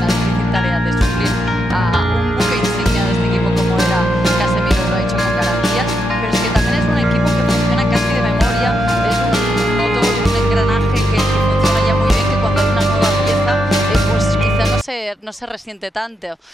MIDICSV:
0, 0, Header, 1, 7, 480
1, 0, Start_track
1, 0, Tempo, 924499
1, 1489, Time_signature, 4, 2, 24, 8
1, 7690, End_track
2, 0, Start_track
2, 0, Title_t, "Glockenspiel"
2, 0, Program_c, 0, 9
2, 0, Note_on_c, 0, 89, 53
2, 286, Note_off_c, 0, 89, 0
2, 286, Note_on_c, 0, 92, 54
2, 525, Note_on_c, 0, 91, 51
2, 527, Note_off_c, 0, 92, 0
2, 1005, Note_on_c, 0, 89, 63
2, 1006, Note_off_c, 0, 91, 0
2, 1482, Note_off_c, 0, 89, 0
2, 1488, Note_on_c, 0, 89, 55
2, 1969, Note_off_c, 0, 89, 0
2, 1969, Note_on_c, 0, 91, 59
2, 2209, Note_off_c, 0, 91, 0
2, 2209, Note_on_c, 0, 89, 53
2, 2689, Note_off_c, 0, 89, 0
2, 2691, Note_on_c, 0, 92, 52
2, 3170, Note_off_c, 0, 92, 0
2, 3171, Note_on_c, 0, 94, 54
2, 3409, Note_on_c, 0, 92, 62
2, 3410, Note_off_c, 0, 94, 0
2, 3649, Note_off_c, 0, 92, 0
2, 3654, Note_on_c, 0, 89, 53
2, 4130, Note_on_c, 0, 92, 54
2, 4131, Note_off_c, 0, 89, 0
2, 4368, Note_on_c, 0, 91, 60
2, 4369, Note_off_c, 0, 92, 0
2, 4847, Note_on_c, 0, 89, 62
2, 4848, Note_off_c, 0, 91, 0
2, 5325, Note_on_c, 0, 86, 68
2, 5327, Note_off_c, 0, 89, 0
2, 5803, Note_on_c, 0, 87, 55
2, 5806, Note_off_c, 0, 86, 0
2, 6043, Note_on_c, 0, 86, 61
2, 6045, Note_off_c, 0, 87, 0
2, 6523, Note_on_c, 0, 89, 62
2, 6524, Note_off_c, 0, 86, 0
2, 7001, Note_on_c, 0, 91, 55
2, 7003, Note_off_c, 0, 89, 0
2, 7242, Note_off_c, 0, 91, 0
2, 7243, Note_on_c, 0, 89, 65
2, 7483, Note_off_c, 0, 89, 0
2, 7484, Note_on_c, 0, 99, 68
2, 7690, Note_off_c, 0, 99, 0
2, 7690, End_track
3, 0, Start_track
3, 0, Title_t, "Alto saxophone"
3, 0, Program_c, 1, 65
3, 1004, Note_on_c, 1, 68, 58
3, 1480, Note_on_c, 1, 70, 60
3, 1488, Note_off_c, 1, 68, 0
3, 1964, Note_on_c, 1, 72, 75
3, 1972, Note_off_c, 1, 70, 0
3, 2444, Note_on_c, 1, 74, 76
3, 2452, Note_off_c, 1, 72, 0
3, 3266, Note_off_c, 1, 74, 0
3, 3406, Note_on_c, 1, 74, 70
3, 4372, Note_on_c, 1, 77, 85
3, 4379, Note_off_c, 1, 74, 0
3, 4850, Note_on_c, 1, 68, 83
3, 4858, Note_off_c, 1, 77, 0
3, 5326, Note_on_c, 1, 70, 79
3, 5334, Note_off_c, 1, 68, 0
3, 5666, Note_off_c, 1, 70, 0
3, 5809, Note_on_c, 1, 72, 82
3, 6284, Note_on_c, 1, 74, 82
3, 6292, Note_off_c, 1, 72, 0
3, 7239, Note_off_c, 1, 74, 0
3, 7243, Note_on_c, 1, 74, 83
3, 7690, Note_off_c, 1, 74, 0
3, 7690, End_track
4, 0, Start_track
4, 0, Title_t, "Ambient pad"
4, 0, Program_c, 2, 92
4, 0, Note_on_c, 2, 62, 64
4, 0, Note_on_c, 2, 70, 61
4, 0, Note_on_c, 2, 80, 77
4, 1467, Note_off_c, 2, 80, 0
4, 1468, Note_off_c, 2, 62, 0
4, 1469, Note_off_c, 2, 70, 0
4, 1494, Note_on_c, 2, 70, 60
4, 1495, Note_on_c, 2, 62, 62
4, 1497, Note_on_c, 2, 80, 70
4, 5310, Note_off_c, 2, 70, 0
4, 5311, Note_off_c, 2, 80, 0
4, 5321, Note_on_c, 2, 72, 67
4, 5323, Note_on_c, 2, 79, 71
4, 6274, Note_off_c, 2, 79, 0
4, 6280, Note_on_c, 2, 77, 75
4, 7222, Note_off_c, 2, 72, 0
4, 7227, Note_off_c, 2, 62, 0
4, 7231, Note_off_c, 2, 77, 0
4, 7242, Note_on_c, 2, 68, 69
4, 7242, Note_on_c, 2, 72, 64
4, 7245, Note_on_c, 2, 82, 73
4, 7690, Note_off_c, 2, 68, 0
4, 7690, Note_off_c, 2, 72, 0
4, 7690, Note_off_c, 2, 82, 0
4, 7690, End_track
5, 0, Start_track
5, 0, Title_t, "Clean electric guitar"
5, 0, Program_c, 3, 27
5, 0, Note_on_c, 3, 46, 51
5, 0, Note_on_c, 3, 58, 42
5, 48, Note_on_c, 3, 62, 42
5, 288, Note_on_c, 3, 70, 52
5, 529, Note_on_c, 3, 65, 49
5, 760, Note_off_c, 3, 70, 0
5, 766, Note_on_c, 3, 70, 47
5, 769, Note_off_c, 3, 46, 0
5, 1000, Note_off_c, 3, 62, 0
5, 1006, Note_on_c, 3, 62, 51
5, 1009, Note_off_c, 3, 58, 0
5, 1242, Note_off_c, 3, 65, 0
5, 1248, Note_on_c, 3, 65, 54
5, 1487, Note_off_c, 3, 62, 0
5, 1488, Note_off_c, 3, 65, 0
5, 1488, Note_off_c, 3, 70, 0
5, 1490, Note_on_c, 3, 46, 53
5, 1729, Note_on_c, 3, 53, 46
5, 1969, Note_on_c, 3, 62, 41
5, 2209, Note_on_c, 3, 65, 52
5, 2449, Note_on_c, 3, 58, 50
5, 2683, Note_off_c, 3, 65, 0
5, 2689, Note_off_c, 3, 46, 0
5, 2689, Note_on_c, 3, 65, 47
5, 2926, Note_off_c, 3, 62, 0
5, 2928, Note_on_c, 3, 62, 56
5, 2929, Note_off_c, 3, 53, 0
5, 3161, Note_off_c, 3, 65, 0
5, 3167, Note_on_c, 3, 65, 53
5, 3408, Note_on_c, 3, 46, 56
5, 3647, Note_on_c, 3, 53, 44
5, 3649, Note_off_c, 3, 58, 0
5, 3884, Note_off_c, 3, 62, 0
5, 3886, Note_on_c, 3, 62, 42
5, 4122, Note_off_c, 3, 65, 0
5, 4128, Note_on_c, 3, 65, 52
5, 4370, Note_on_c, 3, 58, 56
5, 4602, Note_off_c, 3, 65, 0
5, 4608, Note_off_c, 3, 46, 0
5, 4609, Note_on_c, 3, 65, 44
5, 4842, Note_off_c, 3, 62, 0
5, 4847, Note_off_c, 3, 53, 0
5, 4848, Note_on_c, 3, 62, 52
5, 5077, Note_off_c, 3, 65, 0
5, 5084, Note_on_c, 3, 65, 56
5, 5324, Note_on_c, 3, 43, 58
5, 5325, Note_off_c, 3, 65, 0
5, 5328, Note_off_c, 3, 58, 0
5, 5328, Note_off_c, 3, 62, 0
5, 5560, Note_on_c, 3, 50, 52
5, 5801, Note_on_c, 3, 60, 52
5, 6040, Note_on_c, 3, 62, 61
5, 6281, Note_on_c, 3, 55, 55
5, 6515, Note_off_c, 3, 62, 0
5, 6521, Note_on_c, 3, 62, 52
5, 6524, Note_off_c, 3, 43, 0
5, 6755, Note_off_c, 3, 60, 0
5, 6757, Note_on_c, 3, 60, 53
5, 6761, Note_off_c, 3, 50, 0
5, 6992, Note_off_c, 3, 62, 0
5, 6998, Note_on_c, 3, 62, 59
5, 7241, Note_off_c, 3, 55, 0
5, 7241, Note_off_c, 3, 62, 0
5, 7241, Note_on_c, 3, 44, 61
5, 7481, Note_on_c, 3, 51, 54
5, 7690, Note_off_c, 3, 44, 0
5, 7690, Note_off_c, 3, 51, 0
5, 7690, Note_off_c, 3, 60, 0
5, 7690, End_track
6, 0, Start_track
6, 0, Title_t, "Picked electric bass"
6, 0, Program_c, 4, 34
6, 0, Note_on_c, 4, 34, 51
6, 1467, Note_off_c, 4, 34, 0
6, 1486, Note_on_c, 4, 34, 46
6, 3387, Note_off_c, 4, 34, 0
6, 3406, Note_on_c, 4, 34, 54
6, 5305, Note_off_c, 4, 34, 0
6, 5324, Note_on_c, 4, 31, 61
6, 7221, Note_off_c, 4, 31, 0
6, 7242, Note_on_c, 4, 32, 60
6, 7690, Note_off_c, 4, 32, 0
6, 7690, End_track
7, 0, Start_track
7, 0, Title_t, "Drums"
7, 44, Note_on_c, 9, 38, 63
7, 96, Note_off_c, 9, 38, 0
7, 524, Note_on_c, 9, 38, 47
7, 525, Note_on_c, 9, 36, 78
7, 576, Note_off_c, 9, 38, 0
7, 577, Note_off_c, 9, 36, 0
7, 645, Note_on_c, 9, 38, 35
7, 697, Note_off_c, 9, 38, 0
7, 884, Note_on_c, 9, 47, 51
7, 936, Note_off_c, 9, 47, 0
7, 1005, Note_on_c, 9, 45, 50
7, 1057, Note_off_c, 9, 45, 0
7, 1245, Note_on_c, 9, 38, 60
7, 1297, Note_off_c, 9, 38, 0
7, 1366, Note_on_c, 9, 38, 51
7, 1418, Note_off_c, 9, 38, 0
7, 1484, Note_on_c, 9, 38, 75
7, 1484, Note_on_c, 9, 49, 54
7, 1485, Note_on_c, 9, 36, 67
7, 1536, Note_off_c, 9, 38, 0
7, 1536, Note_off_c, 9, 49, 0
7, 1537, Note_off_c, 9, 36, 0
7, 1847, Note_on_c, 9, 38, 22
7, 1899, Note_off_c, 9, 38, 0
7, 1965, Note_on_c, 9, 38, 61
7, 2017, Note_off_c, 9, 38, 0
7, 2205, Note_on_c, 9, 38, 55
7, 2257, Note_off_c, 9, 38, 0
7, 2444, Note_on_c, 9, 38, 84
7, 2446, Note_on_c, 9, 36, 92
7, 2496, Note_off_c, 9, 38, 0
7, 2498, Note_off_c, 9, 36, 0
7, 2688, Note_on_c, 9, 38, 23
7, 2740, Note_off_c, 9, 38, 0
7, 2808, Note_on_c, 9, 38, 27
7, 2860, Note_off_c, 9, 38, 0
7, 2927, Note_on_c, 9, 38, 65
7, 2979, Note_off_c, 9, 38, 0
7, 3049, Note_on_c, 9, 38, 25
7, 3101, Note_off_c, 9, 38, 0
7, 3287, Note_on_c, 9, 38, 66
7, 3339, Note_off_c, 9, 38, 0
7, 3406, Note_on_c, 9, 36, 71
7, 3407, Note_on_c, 9, 38, 69
7, 3458, Note_off_c, 9, 36, 0
7, 3459, Note_off_c, 9, 38, 0
7, 3767, Note_on_c, 9, 38, 23
7, 3819, Note_off_c, 9, 38, 0
7, 3888, Note_on_c, 9, 38, 70
7, 3940, Note_off_c, 9, 38, 0
7, 4128, Note_on_c, 9, 38, 56
7, 4180, Note_off_c, 9, 38, 0
7, 4366, Note_on_c, 9, 36, 88
7, 4366, Note_on_c, 9, 38, 89
7, 4418, Note_off_c, 9, 36, 0
7, 4418, Note_off_c, 9, 38, 0
7, 4607, Note_on_c, 9, 38, 23
7, 4659, Note_off_c, 9, 38, 0
7, 4725, Note_on_c, 9, 38, 28
7, 4777, Note_off_c, 9, 38, 0
7, 4843, Note_on_c, 9, 38, 63
7, 4895, Note_off_c, 9, 38, 0
7, 4964, Note_on_c, 9, 38, 29
7, 5016, Note_off_c, 9, 38, 0
7, 5204, Note_on_c, 9, 38, 64
7, 5256, Note_off_c, 9, 38, 0
7, 5324, Note_on_c, 9, 36, 75
7, 5325, Note_on_c, 9, 38, 81
7, 5376, Note_off_c, 9, 36, 0
7, 5377, Note_off_c, 9, 38, 0
7, 5685, Note_on_c, 9, 38, 26
7, 5737, Note_off_c, 9, 38, 0
7, 5802, Note_on_c, 9, 38, 68
7, 5854, Note_off_c, 9, 38, 0
7, 6043, Note_on_c, 9, 38, 61
7, 6094, Note_off_c, 9, 38, 0
7, 6282, Note_on_c, 9, 38, 96
7, 6283, Note_on_c, 9, 36, 99
7, 6334, Note_off_c, 9, 38, 0
7, 6335, Note_off_c, 9, 36, 0
7, 6522, Note_on_c, 9, 38, 26
7, 6574, Note_off_c, 9, 38, 0
7, 6643, Note_on_c, 9, 38, 28
7, 6695, Note_off_c, 9, 38, 0
7, 6761, Note_on_c, 9, 38, 63
7, 6813, Note_off_c, 9, 38, 0
7, 6883, Note_on_c, 9, 38, 26
7, 6935, Note_off_c, 9, 38, 0
7, 7120, Note_on_c, 9, 38, 60
7, 7172, Note_off_c, 9, 38, 0
7, 7241, Note_on_c, 9, 36, 81
7, 7242, Note_on_c, 9, 38, 72
7, 7293, Note_off_c, 9, 36, 0
7, 7294, Note_off_c, 9, 38, 0
7, 7601, Note_on_c, 9, 38, 25
7, 7653, Note_off_c, 9, 38, 0
7, 7690, End_track
0, 0, End_of_file